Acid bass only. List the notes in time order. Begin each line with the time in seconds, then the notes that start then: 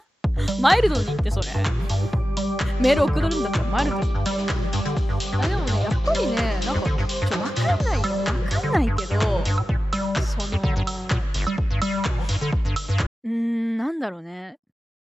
0.36 G2
0.48 G3
0.71 A#2
0.84 G3
0.95 G2
1.07 D3
1.31 G2
1.55 G2
1.66 A#2
1.78 G3
1.90 G2
2.02 A#2
2.13 A#2
2.37 G3
2.60 A#2
2.96 F2
3.08 D3
3.20 G2
3.55 A#2
3.79 G1
3.91 G3
4.14 G2
4.26 G3
4.49 A#2
4.62 G3
4.73 G2
4.85 D3
5.09 G2
5.33 G2
5.44 A#2
5.56 G3
5.68 G2
5.80 A#2
5.91 A#2
6.15 G3
6.38 A#2
6.74 F2
6.86 D3
6.98 G2
7.22 G2
7.33 F3
7.57 A#2
7.69 G2
7.92 G2
8.04 G3
8.27 A#2
8.40 G3
8.51 G2
8.63 D3
8.87 G2
9.11 G2
9.22 A#2
9.34 G3
9.46 G2
9.58 A#2
9.69 A#2
9.93 G3
10.16 A#2
10.52 F2
10.64 D3
10.76 G2
11.11 A#2
11.34 G1
11.47 G3
11.70 G2
11.82 G3
12.05 A#2
12.18 G3
12.29 G2
12.41 D3
12.65 G2
12.88 G2
13.00 A#2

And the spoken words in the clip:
マイルドに言って、それ。メール送るんだったらマイルドに言って。あ、でもね、やっぱりね、なんか、ちょ、わかんないよ。わかんないけど、その、うーん、なんだろうね。